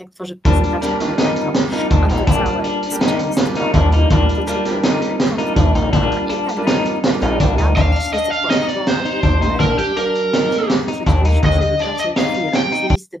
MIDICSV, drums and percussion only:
0, 0, Header, 1, 2, 480
1, 0, Start_track
1, 0, Key_signature, -3, "major"
1, 0, Tempo, 366300
1, 590, Time_signature, 5, 2, 24, 8
1, 16976, End_track
2, 0, Start_track
2, 0, Title_t, "Drums"
2, 593, Note_on_c, 9, 36, 96
2, 595, Note_on_c, 9, 42, 74
2, 724, Note_off_c, 9, 36, 0
2, 726, Note_off_c, 9, 42, 0
2, 837, Note_on_c, 9, 42, 54
2, 968, Note_off_c, 9, 42, 0
2, 1075, Note_on_c, 9, 38, 32
2, 1075, Note_on_c, 9, 42, 71
2, 1206, Note_off_c, 9, 38, 0
2, 1206, Note_off_c, 9, 42, 0
2, 1315, Note_on_c, 9, 38, 30
2, 1315, Note_on_c, 9, 42, 60
2, 1446, Note_off_c, 9, 38, 0
2, 1446, Note_off_c, 9, 42, 0
2, 1548, Note_on_c, 9, 38, 93
2, 1548, Note_on_c, 9, 42, 73
2, 1679, Note_off_c, 9, 38, 0
2, 1679, Note_off_c, 9, 42, 0
2, 1785, Note_on_c, 9, 42, 62
2, 1916, Note_off_c, 9, 42, 0
2, 2026, Note_on_c, 9, 38, 105
2, 2026, Note_on_c, 9, 42, 77
2, 2157, Note_off_c, 9, 38, 0
2, 2157, Note_off_c, 9, 42, 0
2, 2268, Note_on_c, 9, 42, 58
2, 2399, Note_off_c, 9, 42, 0
2, 2497, Note_on_c, 9, 42, 73
2, 2501, Note_on_c, 9, 36, 89
2, 2628, Note_off_c, 9, 42, 0
2, 2632, Note_off_c, 9, 36, 0
2, 2745, Note_on_c, 9, 38, 31
2, 2745, Note_on_c, 9, 42, 52
2, 2876, Note_off_c, 9, 38, 0
2, 2876, Note_off_c, 9, 42, 0
2, 2978, Note_on_c, 9, 42, 68
2, 2979, Note_on_c, 9, 36, 97
2, 3109, Note_off_c, 9, 42, 0
2, 3110, Note_off_c, 9, 36, 0
2, 3220, Note_on_c, 9, 42, 56
2, 3351, Note_off_c, 9, 42, 0
2, 3460, Note_on_c, 9, 42, 72
2, 3591, Note_off_c, 9, 42, 0
2, 3705, Note_on_c, 9, 42, 53
2, 3836, Note_off_c, 9, 42, 0
2, 3946, Note_on_c, 9, 38, 90
2, 3946, Note_on_c, 9, 42, 63
2, 4077, Note_off_c, 9, 38, 0
2, 4077, Note_off_c, 9, 42, 0
2, 4183, Note_on_c, 9, 42, 56
2, 4314, Note_off_c, 9, 42, 0
2, 4414, Note_on_c, 9, 38, 100
2, 4414, Note_on_c, 9, 42, 75
2, 4545, Note_off_c, 9, 38, 0
2, 4545, Note_off_c, 9, 42, 0
2, 4657, Note_on_c, 9, 38, 31
2, 4657, Note_on_c, 9, 42, 54
2, 4788, Note_off_c, 9, 38, 0
2, 4788, Note_off_c, 9, 42, 0
2, 4897, Note_on_c, 9, 42, 73
2, 4901, Note_on_c, 9, 36, 85
2, 5028, Note_off_c, 9, 42, 0
2, 5032, Note_off_c, 9, 36, 0
2, 5140, Note_on_c, 9, 42, 56
2, 5271, Note_off_c, 9, 42, 0
2, 5376, Note_on_c, 9, 42, 76
2, 5381, Note_on_c, 9, 36, 97
2, 5507, Note_off_c, 9, 42, 0
2, 5512, Note_off_c, 9, 36, 0
2, 5625, Note_on_c, 9, 42, 56
2, 5756, Note_off_c, 9, 42, 0
2, 5862, Note_on_c, 9, 42, 74
2, 5993, Note_off_c, 9, 42, 0
2, 6098, Note_on_c, 9, 38, 32
2, 6098, Note_on_c, 9, 42, 61
2, 6229, Note_off_c, 9, 38, 0
2, 6229, Note_off_c, 9, 42, 0
2, 6336, Note_on_c, 9, 38, 97
2, 6336, Note_on_c, 9, 42, 75
2, 6467, Note_off_c, 9, 38, 0
2, 6467, Note_off_c, 9, 42, 0
2, 6577, Note_on_c, 9, 42, 57
2, 6708, Note_off_c, 9, 42, 0
2, 6811, Note_on_c, 9, 38, 98
2, 6811, Note_on_c, 9, 42, 77
2, 6943, Note_off_c, 9, 38, 0
2, 6943, Note_off_c, 9, 42, 0
2, 7056, Note_on_c, 9, 42, 57
2, 7187, Note_off_c, 9, 42, 0
2, 7291, Note_on_c, 9, 36, 93
2, 7293, Note_on_c, 9, 42, 71
2, 7422, Note_off_c, 9, 36, 0
2, 7424, Note_off_c, 9, 42, 0
2, 7538, Note_on_c, 9, 42, 55
2, 7669, Note_off_c, 9, 42, 0
2, 7773, Note_on_c, 9, 36, 90
2, 7775, Note_on_c, 9, 42, 75
2, 7904, Note_off_c, 9, 36, 0
2, 7906, Note_off_c, 9, 42, 0
2, 8017, Note_on_c, 9, 42, 52
2, 8148, Note_off_c, 9, 42, 0
2, 8253, Note_on_c, 9, 42, 69
2, 8384, Note_off_c, 9, 42, 0
2, 8502, Note_on_c, 9, 42, 55
2, 8633, Note_off_c, 9, 42, 0
2, 8745, Note_on_c, 9, 38, 98
2, 8745, Note_on_c, 9, 42, 68
2, 8876, Note_off_c, 9, 38, 0
2, 8876, Note_off_c, 9, 42, 0
2, 8984, Note_on_c, 9, 42, 55
2, 9115, Note_off_c, 9, 42, 0
2, 9222, Note_on_c, 9, 38, 102
2, 9222, Note_on_c, 9, 42, 75
2, 9354, Note_off_c, 9, 38, 0
2, 9354, Note_off_c, 9, 42, 0
2, 9456, Note_on_c, 9, 42, 58
2, 9587, Note_off_c, 9, 42, 0
2, 9697, Note_on_c, 9, 42, 76
2, 9699, Note_on_c, 9, 36, 86
2, 9828, Note_off_c, 9, 42, 0
2, 9830, Note_off_c, 9, 36, 0
2, 9935, Note_on_c, 9, 42, 58
2, 10066, Note_off_c, 9, 42, 0
2, 10182, Note_on_c, 9, 36, 88
2, 10187, Note_on_c, 9, 42, 68
2, 10313, Note_off_c, 9, 36, 0
2, 10318, Note_off_c, 9, 42, 0
2, 10431, Note_on_c, 9, 42, 50
2, 10562, Note_off_c, 9, 42, 0
2, 10667, Note_on_c, 9, 42, 69
2, 10798, Note_off_c, 9, 42, 0
2, 10911, Note_on_c, 9, 42, 49
2, 11042, Note_off_c, 9, 42, 0
2, 11144, Note_on_c, 9, 38, 88
2, 11144, Note_on_c, 9, 42, 63
2, 11275, Note_off_c, 9, 38, 0
2, 11275, Note_off_c, 9, 42, 0
2, 11382, Note_on_c, 9, 42, 50
2, 11513, Note_off_c, 9, 42, 0
2, 11622, Note_on_c, 9, 38, 91
2, 11622, Note_on_c, 9, 42, 67
2, 11753, Note_off_c, 9, 38, 0
2, 11753, Note_off_c, 9, 42, 0
2, 11864, Note_on_c, 9, 42, 50
2, 11995, Note_off_c, 9, 42, 0
2, 12098, Note_on_c, 9, 36, 85
2, 12101, Note_on_c, 9, 42, 63
2, 12229, Note_off_c, 9, 36, 0
2, 12232, Note_off_c, 9, 42, 0
2, 12346, Note_on_c, 9, 42, 49
2, 12477, Note_off_c, 9, 42, 0
2, 12580, Note_on_c, 9, 36, 86
2, 12586, Note_on_c, 9, 42, 68
2, 12711, Note_off_c, 9, 36, 0
2, 12717, Note_off_c, 9, 42, 0
2, 12822, Note_on_c, 9, 42, 53
2, 12953, Note_off_c, 9, 42, 0
2, 13061, Note_on_c, 9, 42, 69
2, 13192, Note_off_c, 9, 42, 0
2, 13306, Note_on_c, 9, 42, 50
2, 13437, Note_off_c, 9, 42, 0
2, 13542, Note_on_c, 9, 38, 84
2, 13542, Note_on_c, 9, 42, 68
2, 13673, Note_off_c, 9, 38, 0
2, 13673, Note_off_c, 9, 42, 0
2, 13787, Note_on_c, 9, 38, 28
2, 13787, Note_on_c, 9, 42, 53
2, 13918, Note_off_c, 9, 38, 0
2, 13918, Note_off_c, 9, 42, 0
2, 14018, Note_on_c, 9, 38, 96
2, 14018, Note_on_c, 9, 42, 70
2, 14149, Note_off_c, 9, 38, 0
2, 14149, Note_off_c, 9, 42, 0
2, 14258, Note_on_c, 9, 42, 53
2, 14389, Note_off_c, 9, 42, 0
2, 14497, Note_on_c, 9, 42, 69
2, 14500, Note_on_c, 9, 36, 84
2, 14628, Note_off_c, 9, 42, 0
2, 14631, Note_off_c, 9, 36, 0
2, 14740, Note_on_c, 9, 42, 52
2, 14871, Note_off_c, 9, 42, 0
2, 14975, Note_on_c, 9, 42, 65
2, 14980, Note_on_c, 9, 36, 88
2, 15106, Note_off_c, 9, 42, 0
2, 15111, Note_off_c, 9, 36, 0
2, 15213, Note_on_c, 9, 42, 49
2, 15344, Note_off_c, 9, 42, 0
2, 15453, Note_on_c, 9, 42, 64
2, 15584, Note_off_c, 9, 42, 0
2, 15696, Note_on_c, 9, 42, 52
2, 15827, Note_off_c, 9, 42, 0
2, 15937, Note_on_c, 9, 38, 83
2, 15937, Note_on_c, 9, 42, 62
2, 16068, Note_off_c, 9, 38, 0
2, 16068, Note_off_c, 9, 42, 0
2, 16174, Note_on_c, 9, 42, 51
2, 16305, Note_off_c, 9, 42, 0
2, 16425, Note_on_c, 9, 38, 93
2, 16425, Note_on_c, 9, 42, 68
2, 16556, Note_off_c, 9, 38, 0
2, 16556, Note_off_c, 9, 42, 0
2, 16671, Note_on_c, 9, 42, 50
2, 16802, Note_off_c, 9, 42, 0
2, 16901, Note_on_c, 9, 42, 60
2, 16907, Note_on_c, 9, 36, 81
2, 16976, Note_off_c, 9, 36, 0
2, 16976, Note_off_c, 9, 42, 0
2, 16976, End_track
0, 0, End_of_file